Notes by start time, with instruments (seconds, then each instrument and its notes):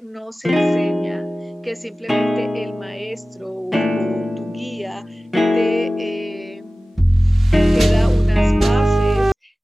0.45 hollow-body jazz guitar F3 C4
0.53 hollow-body jazz guitar D#4 G#4
2.09 hollow-body jazz guitar B2 A3 D#4 G#4
3.72 hollow-body jazz guitar A#2 E3 A3 D4
5.33 hollow-body jazz guitar F#3 A#3 E4 G#4
6.98 upright bass F1, brush sweep
7.53 hollow-body jazz guitar F3 G#3 D#4
7.78 upright bass F#1, snare, hi-hat pedal
8.35 hollow-body jazz guitar G#3 D#4, flugelhorn D#4
8.60 upright bass G#1, flugelhorn G#4, brush sweep, snare
9.16 flugelhorn G4